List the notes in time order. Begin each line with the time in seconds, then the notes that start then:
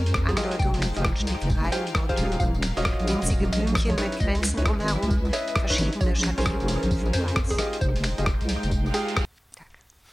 Already playing: F2 G#3 C#4 F4 G#4 A#4 C5 G#5
0.06 closed hi-hat, tambourine
0.14 kick, cross-stick, tambourine
0.29 G#4, kick, closed hi-hat, tambourine
0.37 D#4 F4 G4 G#4 D#5 G5, cross-stick, open hi-hat, tambourine
0.45 G#3
0.51 closed hi-hat, tambourine
0.59 F1 G5, kick, tambourine
0.65 F5
0.74 open hi-hat, tambourine
0.82 finger snap, open hi-hat, tambourine
0.96 F1 F4 G4 G#4 D#5, closed hi-hat, tambourine
1.04 kick, cross-stick, tambourine
1.19 C2, closed hi-hat, tambourine
1.27 G5, open hi-hat, tambourine
1.42 F1, closed hi-hat, tambourine
1.50 kick, tambourine
1.64 tambourine
1.72 F4 G4 G#4 C5 G5, finger snap, open hi-hat, tambourine
1.87 closed hi-hat, tambourine
1.95 kick, cross-stick, tambourine
2.09 F4 G4 G#4 C5 F5, kick, closed hi-hat, tambourine
2.17 D#1, open hi-hat, tambourine
2.32 closed hi-hat, tambourine
2.40 D#1 F#3 C#4 A#4 F5, kick, tambourine
2.47 F#3
2.54 tambourine
2.62 finger snap, open hi-hat, tambourine
2.77 D#1 F4 F#4 C#5 D#5, closed hi-hat, tambourine
2.85 kick, cross-stick, tambourine
2.99 A#1 D#5, closed hi-hat, tambourine
3.07 open hi-hat, tambourine
3.22 D#1, closed hi-hat, tambourine
3.30 kick, tambourine
3.45 tambourine
3.53 A#1 D#5, finger snap, open hi-hat, tambourine
3.67 closed hi-hat, tambourine
3.75 kick, cross-stick, tambourine
3.90 C#5, kick, closed hi-hat, tambourine
3.98 G#3 D#4 E4 B4 C#5, cross-stick, open hi-hat, tambourine
4.12 closed hi-hat, tambourine
4.20 C#2 D#5, kick, tambourine
4.35 B4, open hi-hat, tambourine
4.43 finger snap, open hi-hat, tambourine
4.57 C#2 D#4 E4 B4 C#5 E5, closed hi-hat, tambourine
4.65 kick, cross-stick, tambourine
4.80 G#1, closed hi-hat, tambourine
4.88 open hi-hat, tambourine
5.02 C#2, closed hi-hat, tambourine
5.10 kick, tambourine
5.25 tambourine
5.33 E4 B4 C#5 D#5 E5, finger snap, open hi-hat, tambourine
5.48 closed hi-hat, tambourine
5.55 kick, cross-stick, tambourine
5.70 D#4 E4 B4 C#5, kick, closed hi-hat, tambourine
5.78 G#1 D#4 E4 B4 C#5, open hi-hat, tambourine
5.93 closed hi-hat, tambourine
6.01 A#1 C#4 F4 C5 C#5, kick, tambourine
6.15 tambourine
6.23 finger snap, open hi-hat, tambourine
6.36 A#1 C#4 G#4 A#4 C5, closed hi-hat, tambourine
6.46 C5, kick, cross-stick, tambourine
6.60 F1, closed hi-hat, tambourine
6.68 open hi-hat, tambourine
6.73 G#5
6.83 A#1, closed hi-hat, tambourine
6.91 kick, tambourine
7.05 tambourine
7.13 F2 C5, finger snap, open hi-hat, tambourine
7.28 closed hi-hat, tambourine
7.36 kick, cross-stick, tambourine
7.50 G#4, kick, closed hi-hat, tambourine
7.58 D#4 F4 G4 G#4 D#5 G5, cross-stick, open hi-hat, tambourine
7.73 closed hi-hat, tambourine
7.78 F1 G#3 C5, kick, tambourine
7.96 open hi-hat, tambourine
8.04 G5, finger snap, open hi-hat, tambourine
8.11 F5
8.18 F1 F4 G4 G#4 D#5, closed hi-hat, tambourine
8.26 kick, cross-stick, tambourine
8.41 C2, closed hi-hat, tambourine
8.49 open hi-hat, tambourine
8.63 F1, closed hi-hat, tambourine
8.71 kick, tambourine, reverse cymbal
8.86 tambourine
8.94 F4 G4 G#4 G5, finger snap, open hi-hat, tambourine
9.08 closed hi-hat, tambourine
9.16 kick, cross-stick, tambourine